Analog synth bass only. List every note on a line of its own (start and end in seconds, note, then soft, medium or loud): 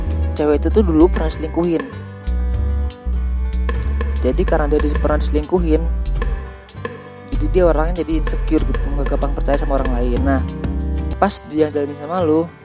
0.06 0.35 D#2 loud
0.53 0.97 C#2 medium
1.01 1.29 A#1 loud
2.27 2.55 B1 loud
2.58 2.87 C#2 loud
3.06 3.49 B1 medium
3.53 3.82 B1 loud
3.85 4.28 C#2 medium
4.32 4.76 G#1 loud
4.80 5.08 B1 loud
5.11 5.40 B1 loud
5.58 6.02 A#1 medium
6.06 6.34 F#1 medium
7.32 7.61 F1 medium
7.64 7.92 F#1 loud
8.11 8.55 F1 medium
8.59 8.87 F1 medium
8.90 9.34 F#1 medium
9.38 9.81 F1 medium
9.85 10.18 F#1 loud
10.17 10.45 D#2 loud
10.64 11.07 C#2 medium